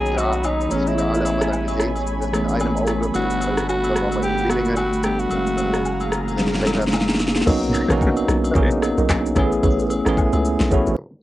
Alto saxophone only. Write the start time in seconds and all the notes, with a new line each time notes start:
Already playing: G#4
0.18 F#4
0.45 D#4
0.72 C#4
0.88 E4
3.15 F#4
3.69 F#4
4.23 G4
4.50 F#4
4.77 F#4
5.04 G4
5.20 F#4